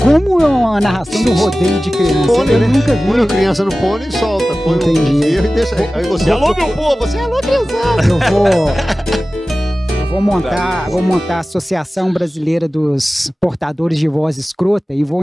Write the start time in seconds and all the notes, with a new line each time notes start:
Already playing: B1
0.00 B2 F#3 A3 D#4 F#4
0.39 F#1 B2 F#3 A3 D#4 F#4
0.81 B2 F#3 A3 D#4 F#4
1.06 A3 D#4 F#4
1.12 E4
1.22 E2 E3 B3 D4 G4
1.27 F#4
1.52 G4
1.64 E3 B3 D4 G4
1.68 G4
1.93 F#4
2.04 B1 E3 B3 D4 G4
2.09 F#4
2.24 D4
2.34 E4
2.46 A1 E3 B3 D4 G4
2.73 B3 D4 G4
2.86 G#1 D3 F#3 B3 C#4 F#4 G#4
3.29 D3 F#3 B3 D4 F#4 G#4
3.70 C#2 C#3 G#3 B3 D#4 F4 G#4
4.12 C#3 G#3 B3 F4 G#4
4.38 B3 F4 G#4 B4
4.53 F#1 C3 E3 A3 E4 F#4
4.81 C5
4.95 C3 E3 A3 E4 F#4 D5
5.22 E5
5.35 C2 C3 E3 A3 E4 F#4
5.62 B4
5.77 C3 E3 A3 E4 F#4
6.02 A3 E4 F#4 C5
6.17 E1 E3 B3 D4 G4 E5
6.46 F#5
6.60 E3 B3 D4 G4 E5
7.00 B1 E3 B3 D4 G4
7.42 E3 B3 D4 G4 A4
7.68 B3 D4 G4 B4
7.82 A1 E3 G3 C4 E4 A4
8.10 C5
8.24 E3 G3 C4 E4 A4 D5
8.52 E5
8.65 E1 E3 G3 C4 E4 A4
9.06 E3 G3 C4 E4 A4 E5
9.32 C4 E4 A4
9.47 B1 B2 F#3 A3 D#4 F#4 D#5
9.89 B2 F#3 A3 D#4 F#4 G4
10.30 F#1 B2 F#3 A3 D#4 F#4
10.57 G4
10.71 B2 F#3 A3 D#4 F#4
10.97 A3 D#4 F#4
11.11 E2 E3 B3 D4 G4 E5